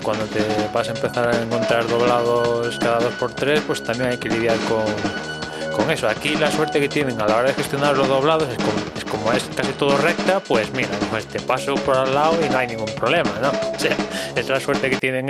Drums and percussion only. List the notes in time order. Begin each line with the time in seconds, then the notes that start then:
0.02 kick, closed hi-hat
0.12 snare
0.20 kick, open hi-hat
0.30 snare
0.39 snare, closed hi-hat
0.49 snare, closed hi-hat
0.58 snare, closed hi-hat
0.77 closed hi-hat
0.87 closed hi-hat
0.95 closed hi-hat
1.05 kick
1.14 closed hi-hat
1.24 kick
1.32 snare, closed hi-hat
1.42 kick
1.51 snare, closed hi-hat
1.61 snare
1.69 kick, closed hi-hat
1.80 snare
1.88 snare, closed hi-hat
1.98 snare
2.06 snare, closed hi-hat
2.17 snare
2.25 closed hi-hat
2.35 closed hi-hat
2.44 kick, closed hi-hat
2.54 closed hi-hat
2.63 closed hi-hat
2.72 closed hi-hat
2.81 snare, closed hi-hat
2.91 kick
3.00 snare, closed hi-hat
3.10 snare
3.19 closed hi-hat
3.28 closed hi-hat
3.37 kick, closed hi-hat
3.47 closed hi-hat
3.56 snare, closed hi-hat
3.74 closed hi-hat
3.85 closed hi-hat
3.93 closed hi-hat
4.03 kick
4.11 closed hi-hat
4.22 kick
4.30 snare, closed hi-hat
4.40 kick
4.49 snare, closed hi-hat
4.54 snare, closed hi-hat
4.59 snare, closed hi-hat
4.63 snare, closed hi-hat
4.67 kick, closed hi-hat
4.78 snare
4.86 snare, closed hi-hat
4.96 snare
5.04 snare, closed hi-hat
5.16 snare
5.23 closed hi-hat
5.33 closed hi-hat
5.42 kick, closed hi-hat
5.53 closed hi-hat
5.61 closed hi-hat
5.71 closed hi-hat
5.79 snare, closed hi-hat
5.89 kick
5.98 kick, closed hi-hat
6.08 snare
6.16 kick, open hi-hat
6.26 snare
6.35 snare, closed hi-hat
6.45 snare, closed hi-hat
6.53 snare, closed hi-hat
6.72 closed hi-hat
6.82 closed hi-hat
6.91 closed hi-hat
7.01 kick
7.10 closed hi-hat
7.19 kick
7.28 snare, closed hi-hat
7.37 kick
7.47 snare, closed hi-hat
7.57 snare
7.65 kick, closed hi-hat
7.76 snare
7.84 snare, closed hi-hat
7.94 snare
8.03 snare, closed hi-hat
8.12 snare
8.21 closed hi-hat
8.31 closed hi-hat
8.40 kick, closed hi-hat
8.50 closed hi-hat
8.59 snare, closed hi-hat
8.64 snare, closed hi-hat
8.68 snare, closed hi-hat
8.76 snare, closed hi-hat
8.87 kick
8.96 kick, closed hi-hat
9.06 snare
9.14 kick, open hi-hat
9.25 snare
9.33 snare, closed hi-hat
9.43 kick
9.51 kick, closed hi-hat
9.62 snare, closed hi-hat
9.89 snare, closed hi-hat
9.94 snare, closed hi-hat
9.98 snare, closed hi-hat
10.08 snare, closed hi-hat
10.18 snare, closed hi-hat
10.25 snare, closed hi-hat
10.45 closed hi-hat
10.54 snare, closed hi-hat
10.63 kick, closed hi-hat
10.73 snare
10.82 snare, closed hi-hat
10.91 snare
11.01 snare, closed hi-hat
11.11 snare
11.20 closed hi-hat
11.30 closed hi-hat
11.38 kick, closed hi-hat
11.48 closed hi-hat
11.57 closed hi-hat
11.66 closed hi-hat
11.76 snare, closed hi-hat
11.85 kick
11.94 kick, closed hi-hat
12.04 snare
12.12 kick, open hi-hat
12.23 snare
12.31 snare, closed hi-hat
12.41 snare, closed hi-hat
12.50 snare, closed hi-hat
12.69 closed hi-hat
12.78 closed hi-hat
12.87 closed hi-hat
12.97 kick
13.06 closed hi-hat
13.16 kick
13.25 snare, closed hi-hat
13.36 kick
13.43 snare, closed hi-hat
13.52 snare
13.62 kick, closed hi-hat
13.73 snare
13.80 snare, closed hi-hat
13.90 snare
13.99 snare, closed hi-hat
14.10 snare
14.17 closed hi-hat
14.28 closed hi-hat
14.36 kick, closed hi-hat
14.46 closed hi-hat
14.55 closed hi-hat
14.64 closed hi-hat
14.74 snare, closed hi-hat
14.84 kick
14.92 snare, closed hi-hat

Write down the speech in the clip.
cuando te vas a empezar a encontrar doblados cada dos por tres, pues también hay que lidiar con, con eso. Aquí la suerte que tienen a la hora de gestionar los doblados es como es, como es casi todo recta, pues mira, pues te paso por al lado y no hay ningún problema, ¿no? O sea, es la suerte que tienen